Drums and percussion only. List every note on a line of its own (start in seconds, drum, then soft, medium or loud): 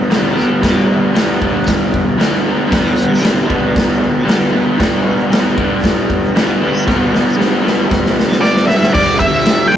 0.11 snare loud
0.11 open hi-hat medium
0.63 kick loud
0.63 snare loud
0.63 open hi-hat medium
1.15 snare loud
1.15 open hi-hat medium
1.42 kick medium
1.67 kick loud
1.67 snare loud
1.67 open hi-hat soft
1.94 kick medium
2.20 snare loud
2.20 open hi-hat medium
2.72 kick loud
2.72 snare loud
2.72 open hi-hat medium
3.24 snare loud
3.24 open hi-hat medium
3.50 kick medium
3.76 kick loud
3.76 snare loud
3.76 open hi-hat medium
4.28 snare loud
4.28 open hi-hat medium
4.80 kick loud
4.80 snare loud
4.80 open hi-hat soft
5.32 snare loud
5.32 open hi-hat medium
5.58 kick medium
5.84 kick loud
5.84 snare loud
5.84 open hi-hat soft
6.10 kick medium
6.36 snare loud
6.36 open hi-hat medium
6.88 kick loud
6.88 snare medium
7.14 snare medium
7.41 snare medium
7.67 snare medium
7.91 kick loud
7.91 snare medium
8.06 snare medium
8.19 snare medium
8.32 snare medium
8.44 snare loud
8.56 snare medium
8.69 snare medium
8.83 snare medium
8.94 kick loud
8.94 crash loud
9.20 kick medium
9.20 ride medium
9.45 snare loud
9.45 ride loud
9.72 ride medium